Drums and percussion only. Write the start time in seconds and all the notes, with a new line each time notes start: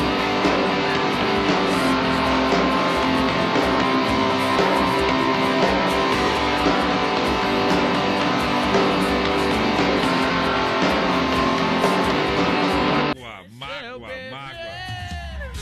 0.18 open hi-hat
0.44 snare, open hi-hat
0.69 open hi-hat
0.95 kick, open hi-hat
1.21 kick, open hi-hat
1.48 snare, open hi-hat
1.73 kick, crash
2.26 open hi-hat
2.51 snare, open hi-hat
2.77 open hi-hat
3.02 kick, open hi-hat
3.29 kick, open hi-hat
3.54 snare, open hi-hat
3.80 kick, open hi-hat
4.05 open hi-hat
4.32 open hi-hat
4.58 snare, open hi-hat
4.84 open hi-hat
5.09 kick, open hi-hat
5.35 kick, open hi-hat
5.61 snare, open hi-hat
5.87 open hi-hat
6.12 kick, crash
6.39 open hi-hat
6.65 snare, open hi-hat
6.90 open hi-hat
7.17 kick, open hi-hat
7.43 kick, open hi-hat
7.69 snare, open hi-hat
7.95 kick, open hi-hat
8.21 kick, open hi-hat
8.47 open hi-hat
8.73 snare, open hi-hat
8.99 open hi-hat
9.25 kick, open hi-hat
9.51 kick, open hi-hat
9.78 snare, open hi-hat
10.03 kick, crash
10.56 open hi-hat
10.81 snare, open hi-hat
11.07 open hi-hat
11.32 kick, open hi-hat
11.57 kick, open hi-hat
11.83 snare, open hi-hat
12.10 kick, open hi-hat
12.37 snare
12.62 snare
12.88 high tom